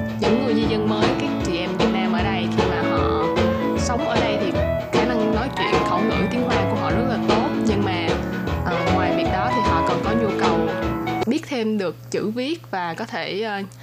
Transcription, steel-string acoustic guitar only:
0.00 0.59 A2 medium
0.23 0.46 D3 loud
0.23 0.46 A3 loud
0.23 0.46 D4 loud
0.23 0.45 F#4 loud
0.46 0.62 D4 soft
0.46 0.61 F#4 medium
0.62 1.37 A2 medium
1.01 1.24 E3 loud
1.01 1.24 A3 medium
1.01 1.25 C#4 medium
1.01 1.24 E4 loud
1.25 1.41 C#4 medium
1.25 1.40 E4 medium
1.40 2.16 E2 loud
1.79 2.17 E3 medium
1.79 2.17 A3 loud
1.79 2.18 C#4 loud
1.79 2.18 E4 loud
2.18 2.94 A2 loud
2.57 2.80 E3 medium
2.57 2.81 A3 medium
2.57 2.81 C#4 loud
2.57 2.80 E4 medium
2.81 2.97 C#4 medium
2.81 2.96 E4 medium
2.97 3.73 E2 medium
3.36 3.59 E3 medium
3.36 3.60 A3 medium
3.36 3.60 C#4 medium
3.36 3.60 E4 loud
3.61 3.77 C#4 soft
3.61 3.76 E4 medium
3.76 4.52 E2 medium
4.15 4.38 E3 medium
4.15 4.38 G#3 medium
4.15 4.39 B3 medium
4.15 4.38 E4 medium
4.39 4.55 B3 soft
4.39 4.54 E4 medium
4.55 5.30 B2 medium
4.93 5.31 E3 loud
4.93 5.32 G#3 medium
4.93 5.32 B3 medium
4.93 5.32 E4 loud
5.33 6.08 E2 medium
5.73 5.95 E3 medium
5.73 5.96 G#3 medium
5.73 5.96 B3 medium
5.73 5.95 E4 loud
5.96 6.12 B3 medium
5.96 6.11 E4 medium
6.11 6.49 F#2 loud
6.50 6.88 G#2 loud
6.90 7.65 A2 medium
7.28 7.51 E3 medium
7.28 7.52 A3 medium
7.28 7.52 C#4 loud
7.28 7.51 E4 loud
7.52 7.68 C#4 soft
7.52 7.67 E4 medium
7.68 8.06 G#2 loud
8.09 8.46 F#2 loud
8.47 9.22 E2 medium
8.86 9.09 E3 medium
8.86 9.09 G#3 medium
8.86 9.10 B3 loud
8.86 9.09 E4 loud
9.10 9.26 B3 medium
9.10 9.25 E4 medium
9.25 10.01 B2 medium
9.64 9.87 E3 medium
9.64 9.88 G#3 loud
9.64 9.88 B3 loud
9.64 9.87 E4 loud
9.89 10.04 B3 soft
9.89 10.03 E4 medium
10.04 10.79 A2 medium
10.42 10.81 E3 medium
10.42 10.81 A3 medium
10.42 10.81 C#4 medium
10.42 10.82 E4 medium
10.82 11.23 E2 medium

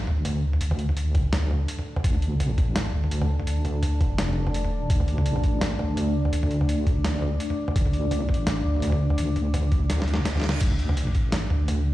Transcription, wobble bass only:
0.08 0.60 D2 loud
0.61 1.67 D2 medium
2.04 2.57 D2 medium
2.58 2.92 A1 medium
2.93 3.46 D2 loud
3.47 3.99 D2 loud
4.01 4.63 F1 medium
4.63 4.89 E1 medium
4.90 5.42 D2 loud
5.44 5.78 A1 medium
5.80 6.32 D2 loud
6.33 7.39 D2 medium
7.76 8.28 D2 loud
8.29 8.64 A1 medium
8.65 9.17 D2 loud
9.18 10.24 D2 loud
10.25 10.60 D2 medium
10.61 11.14 D2 medium
11.15 11.49 A1 medium
11.51 11.93 D2 loud

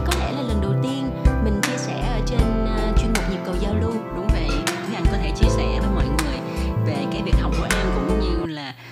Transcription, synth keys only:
0.00 1.20 C3 medium
0.00 1.21 C4 medium
0.00 1.21 B4 medium
0.00 1.22 D5 medium
0.00 1.23 E5 medium
1.24 2.39 C3 medium
1.24 2.37 C4 medium
1.24 2.39 B4 medium
1.24 2.40 D5 medium
1.24 2.40 G5 medium
2.37 5.38 F3 medium
2.37 5.38 C4 medium
2.37 5.39 G4 medium
2.41 5.40 A4 medium
2.41 5.41 E5 medium
5.40 7.65 A3 medium
5.40 7.66 E4 medium
5.40 7.67 G4 medium
5.45 7.68 B4 medium
5.45 7.68 C5 medium
7.69 8.46 F#3 medium
7.69 8.46 F#4 medium
7.69 8.45 A4 medium
7.69 8.46 C5 medium
7.69 8.46 D#5 medium

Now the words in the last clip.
Có lẽ là lần lần đầu tiên mình chia sẻ ở trên ờ, chuyên mục nhịp cầu giao lưu. Đúng vậy thúy anh có thể chia sẻ với mọi người về cái việc học của em cũng như là